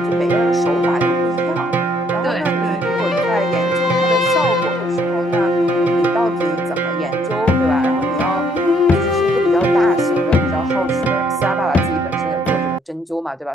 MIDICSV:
0, 0, Header, 1, 6, 480
1, 0, Start_track
1, 0, Tempo, 716846
1, 1160, Time_signature, 4, 2, 24, 8
1, 8560, End_track
2, 0, Start_track
2, 0, Title_t, "Horsehead fiddle"
2, 0, Program_c, 0, 110
2, 0, Note_on_c, 0, 65, 87
2, 1428, Note_off_c, 0, 65, 0
2, 1899, Note_on_c, 0, 70, 83
2, 2005, Note_on_c, 0, 72, 91
2, 2015, Note_off_c, 0, 70, 0
2, 2087, Note_on_c, 0, 74, 89
2, 2097, Note_off_c, 0, 72, 0
2, 2165, Note_on_c, 0, 70, 82
2, 2175, Note_off_c, 0, 74, 0
2, 2257, Note_on_c, 0, 72, 104
2, 2267, Note_off_c, 0, 70, 0
2, 3234, Note_on_c, 0, 65, 86
2, 3244, Note_off_c, 0, 72, 0
2, 4839, Note_off_c, 0, 65, 0
2, 5013, Note_on_c, 0, 60, 81
2, 5372, Note_on_c, 0, 62, 84
2, 5382, Note_off_c, 0, 60, 0
2, 5740, Note_on_c, 0, 65, 98
2, 5750, Note_off_c, 0, 62, 0
2, 5988, Note_on_c, 0, 67, 107
2, 5998, Note_off_c, 0, 65, 0
2, 6331, Note_on_c, 0, 65, 99
2, 6341, Note_off_c, 0, 67, 0
2, 6680, Note_on_c, 0, 62, 85
2, 6691, Note_off_c, 0, 65, 0
2, 6916, Note_on_c, 0, 60, 88
2, 6926, Note_off_c, 0, 62, 0
2, 7398, Note_off_c, 0, 60, 0
2, 8560, End_track
3, 0, Start_track
3, 0, Title_t, "Xiao"
3, 0, Program_c, 1, 77
3, 4997, Note_on_c, 1, 60, 82
3, 5368, Note_on_c, 1, 62, 87
3, 5378, Note_off_c, 1, 60, 0
3, 5726, Note_on_c, 1, 65, 88
3, 5736, Note_off_c, 1, 62, 0
3, 5973, Note_on_c, 1, 67, 103
3, 5983, Note_off_c, 1, 65, 0
3, 6275, Note_off_c, 1, 67, 0
3, 6275, Note_on_c, 1, 67, 65
3, 6315, Note_on_c, 1, 65, 90
3, 6325, Note_off_c, 1, 67, 0
3, 6923, Note_on_c, 1, 60, 75
3, 6933, Note_off_c, 1, 65, 0
3, 7252, Note_on_c, 1, 65, 43
3, 7262, Note_off_c, 1, 60, 0
3, 7273, Note_on_c, 1, 62, 64
3, 7283, Note_off_c, 1, 65, 0
3, 7397, Note_off_c, 1, 62, 0
3, 8560, End_track
4, 0, Start_track
4, 0, Title_t, "Lute"
4, 0, Program_c, 2, 24
4, 77, Note_on_c, 2, 53, 55
4, 77, Note_on_c, 2, 60, 67
4, 174, Note_off_c, 2, 60, 0
4, 175, Note_off_c, 2, 53, 0
4, 198, Note_on_c, 2, 53, 86
4, 204, Note_on_c, 2, 60, 96
4, 391, Note_off_c, 2, 53, 0
4, 393, Note_off_c, 2, 60, 0
4, 438, Note_on_c, 2, 53, 70
4, 440, Note_on_c, 2, 60, 70
4, 535, Note_off_c, 2, 53, 0
4, 536, Note_off_c, 2, 60, 0
4, 559, Note_on_c, 2, 53, 75
4, 561, Note_on_c, 2, 60, 82
4, 656, Note_off_c, 2, 53, 0
4, 656, Note_off_c, 2, 60, 0
4, 675, Note_on_c, 2, 60, 108
4, 676, Note_on_c, 2, 53, 103
4, 869, Note_off_c, 2, 60, 0
4, 870, Note_off_c, 2, 53, 0
4, 922, Note_on_c, 2, 53, 68
4, 924, Note_on_c, 2, 60, 88
4, 1017, Note_off_c, 2, 53, 0
4, 1018, Note_off_c, 2, 60, 0
4, 1043, Note_on_c, 2, 53, 70
4, 1048, Note_on_c, 2, 60, 74
4, 1138, Note_off_c, 2, 53, 0
4, 1139, Note_off_c, 2, 60, 0
4, 1157, Note_on_c, 2, 53, 99
4, 1162, Note_on_c, 2, 60, 105
4, 1351, Note_off_c, 2, 53, 0
4, 1353, Note_off_c, 2, 60, 0
4, 1400, Note_on_c, 2, 53, 87
4, 1401, Note_on_c, 2, 60, 81
4, 1592, Note_off_c, 2, 53, 0
4, 1593, Note_off_c, 2, 60, 0
4, 1641, Note_on_c, 2, 53, 103
4, 1644, Note_on_c, 2, 60, 117
4, 1833, Note_off_c, 2, 53, 0
4, 1835, Note_off_c, 2, 60, 0
4, 1885, Note_on_c, 2, 53, 73
4, 1886, Note_on_c, 2, 60, 77
4, 1979, Note_off_c, 2, 53, 0
4, 1979, Note_off_c, 2, 60, 0
4, 1997, Note_on_c, 2, 53, 57
4, 2000, Note_on_c, 2, 60, 69
4, 2095, Note_off_c, 2, 53, 0
4, 2096, Note_off_c, 2, 60, 0
4, 2122, Note_on_c, 2, 53, 82
4, 2125, Note_on_c, 2, 60, 94
4, 2314, Note_off_c, 2, 53, 0
4, 2315, Note_off_c, 2, 60, 0
4, 2362, Note_on_c, 2, 53, 71
4, 2364, Note_on_c, 2, 60, 74
4, 2459, Note_off_c, 2, 53, 0
4, 2459, Note_off_c, 2, 60, 0
4, 2487, Note_on_c, 2, 53, 66
4, 2489, Note_on_c, 2, 60, 71
4, 2581, Note_off_c, 2, 53, 0
4, 2581, Note_off_c, 2, 60, 0
4, 2611, Note_on_c, 2, 53, 83
4, 2612, Note_on_c, 2, 60, 93
4, 2799, Note_off_c, 2, 60, 0
4, 2800, Note_off_c, 2, 53, 0
4, 2851, Note_on_c, 2, 53, 73
4, 2854, Note_on_c, 2, 60, 82
4, 2944, Note_off_c, 2, 53, 0
4, 2944, Note_off_c, 2, 60, 0
4, 2969, Note_on_c, 2, 53, 68
4, 2975, Note_on_c, 2, 60, 79
4, 3063, Note_off_c, 2, 53, 0
4, 3064, Note_off_c, 2, 60, 0
4, 3092, Note_on_c, 2, 53, 79
4, 3095, Note_on_c, 2, 60, 94
4, 3280, Note_off_c, 2, 53, 0
4, 3282, Note_off_c, 2, 60, 0
4, 3334, Note_on_c, 2, 53, 68
4, 3335, Note_on_c, 2, 60, 79
4, 3521, Note_off_c, 2, 53, 0
4, 3521, Note_off_c, 2, 60, 0
4, 3566, Note_on_c, 2, 53, 87
4, 3571, Note_on_c, 2, 60, 100
4, 3758, Note_off_c, 2, 53, 0
4, 3759, Note_off_c, 2, 60, 0
4, 3803, Note_on_c, 2, 53, 78
4, 3807, Note_on_c, 2, 60, 86
4, 3900, Note_off_c, 2, 53, 0
4, 3901, Note_off_c, 2, 60, 0
4, 3925, Note_on_c, 2, 53, 72
4, 3929, Note_on_c, 2, 60, 76
4, 4022, Note_off_c, 2, 53, 0
4, 4022, Note_off_c, 2, 60, 0
4, 4045, Note_on_c, 2, 53, 101
4, 4047, Note_on_c, 2, 60, 105
4, 4237, Note_off_c, 2, 53, 0
4, 4238, Note_off_c, 2, 60, 0
4, 4287, Note_on_c, 2, 53, 80
4, 4289, Note_on_c, 2, 60, 91
4, 4383, Note_off_c, 2, 53, 0
4, 4383, Note_off_c, 2, 60, 0
4, 4403, Note_on_c, 2, 53, 71
4, 4406, Note_on_c, 2, 60, 74
4, 4501, Note_off_c, 2, 53, 0
4, 4501, Note_off_c, 2, 60, 0
4, 4527, Note_on_c, 2, 53, 97
4, 4531, Note_on_c, 2, 60, 107
4, 4719, Note_off_c, 2, 53, 0
4, 4720, Note_off_c, 2, 60, 0
4, 4768, Note_on_c, 2, 53, 72
4, 4772, Note_on_c, 2, 60, 81
4, 4864, Note_off_c, 2, 53, 0
4, 4864, Note_off_c, 2, 60, 0
4, 4890, Note_on_c, 2, 53, 68
4, 4894, Note_on_c, 2, 60, 75
4, 4985, Note_off_c, 2, 53, 0
4, 4985, Note_off_c, 2, 60, 0
4, 5013, Note_on_c, 2, 53, 89
4, 5013, Note_on_c, 2, 60, 107
4, 5201, Note_off_c, 2, 60, 0
4, 5202, Note_off_c, 2, 53, 0
4, 5248, Note_on_c, 2, 53, 67
4, 5250, Note_on_c, 2, 60, 86
4, 5343, Note_off_c, 2, 53, 0
4, 5343, Note_off_c, 2, 60, 0
4, 5371, Note_on_c, 2, 53, 71
4, 5373, Note_on_c, 2, 60, 79
4, 5465, Note_off_c, 2, 53, 0
4, 5465, Note_off_c, 2, 60, 0
4, 5492, Note_on_c, 2, 53, 99
4, 5495, Note_on_c, 2, 60, 104
4, 5681, Note_off_c, 2, 53, 0
4, 5682, Note_off_c, 2, 60, 0
4, 5733, Note_on_c, 2, 53, 74
4, 5736, Note_on_c, 2, 60, 84
4, 5921, Note_off_c, 2, 53, 0
4, 5922, Note_off_c, 2, 60, 0
4, 5970, Note_on_c, 2, 53, 88
4, 5974, Note_on_c, 2, 60, 103
4, 6160, Note_off_c, 2, 53, 0
4, 6161, Note_off_c, 2, 60, 0
4, 6215, Note_on_c, 2, 53, 74
4, 6215, Note_on_c, 2, 60, 79
4, 6401, Note_off_c, 2, 53, 0
4, 6401, Note_off_c, 2, 60, 0
4, 6451, Note_on_c, 2, 53, 97
4, 6456, Note_on_c, 2, 60, 105
4, 6639, Note_off_c, 2, 53, 0
4, 6642, Note_off_c, 2, 60, 0
4, 6684, Note_on_c, 2, 53, 68
4, 6685, Note_on_c, 2, 60, 82
4, 6780, Note_off_c, 2, 53, 0
4, 6780, Note_off_c, 2, 60, 0
4, 6803, Note_on_c, 2, 53, 69
4, 6804, Note_on_c, 2, 60, 72
4, 6898, Note_off_c, 2, 60, 0
4, 6899, Note_off_c, 2, 53, 0
4, 6926, Note_on_c, 2, 53, 93
4, 6928, Note_on_c, 2, 60, 104
4, 7116, Note_off_c, 2, 53, 0
4, 7116, Note_off_c, 2, 60, 0
4, 7163, Note_on_c, 2, 53, 77
4, 7167, Note_on_c, 2, 60, 81
4, 7259, Note_off_c, 2, 53, 0
4, 7260, Note_off_c, 2, 60, 0
4, 7291, Note_on_c, 2, 60, 80
4, 7292, Note_on_c, 2, 53, 79
4, 7382, Note_off_c, 2, 60, 0
4, 7383, Note_off_c, 2, 53, 0
4, 7406, Note_on_c, 2, 53, 102
4, 7407, Note_on_c, 2, 60, 108
4, 7594, Note_off_c, 2, 60, 0
4, 7595, Note_off_c, 2, 53, 0
4, 7643, Note_on_c, 2, 53, 88
4, 7643, Note_on_c, 2, 60, 96
4, 7833, Note_off_c, 2, 60, 0
4, 7834, Note_off_c, 2, 53, 0
4, 7882, Note_on_c, 2, 53, 112
4, 7884, Note_on_c, 2, 60, 123
4, 8072, Note_off_c, 2, 53, 0
4, 8072, Note_off_c, 2, 60, 0
4, 8118, Note_on_c, 2, 53, 92
4, 8119, Note_on_c, 2, 60, 102
4, 8310, Note_off_c, 2, 53, 0
4, 8310, Note_off_c, 2, 60, 0
4, 8353, Note_on_c, 2, 53, 112
4, 8357, Note_on_c, 2, 60, 127
4, 8547, Note_off_c, 2, 53, 0
4, 8548, Note_off_c, 2, 60, 0
4, 8560, End_track
5, 0, Start_track
5, 0, Title_t, "Horsehead fiddle"
5, 0, Program_c, 3, 110
5, 0, Note_on_c, 3, 53, 63
5, 1152, Note_off_c, 3, 53, 0
5, 1156, Note_on_c, 3, 53, 63
5, 5052, Note_off_c, 3, 53, 0
5, 8560, End_track
6, 0, Start_track
6, 0, Title_t, "Frame drum"
6, 5006, Note_on_c, 9, 64, 76
6, 5073, Note_off_c, 9, 64, 0
6, 5366, Note_on_c, 9, 64, 23
6, 5433, Note_off_c, 9, 64, 0
6, 5484, Note_on_c, 9, 64, 55
6, 5551, Note_off_c, 9, 64, 0
6, 5729, Note_on_c, 9, 64, 23
6, 5796, Note_off_c, 9, 64, 0
6, 5955, Note_on_c, 9, 64, 74
6, 6022, Note_off_c, 9, 64, 0
6, 6435, Note_on_c, 9, 64, 62
6, 6502, Note_off_c, 9, 64, 0
6, 6914, Note_on_c, 9, 64, 81
6, 6981, Note_off_c, 9, 64, 0
6, 7275, Note_on_c, 9, 64, 23
6, 7342, Note_off_c, 9, 64, 0
6, 7386, Note_on_c, 9, 64, 59
6, 7453, Note_off_c, 9, 64, 0
6, 7632, Note_on_c, 9, 64, 26
6, 7699, Note_off_c, 9, 64, 0
6, 7867, Note_on_c, 9, 64, 73
6, 7934, Note_off_c, 9, 64, 0
6, 8345, Note_on_c, 9, 64, 60
6, 8412, Note_off_c, 9, 64, 0
6, 8560, End_track
0, 0, End_of_file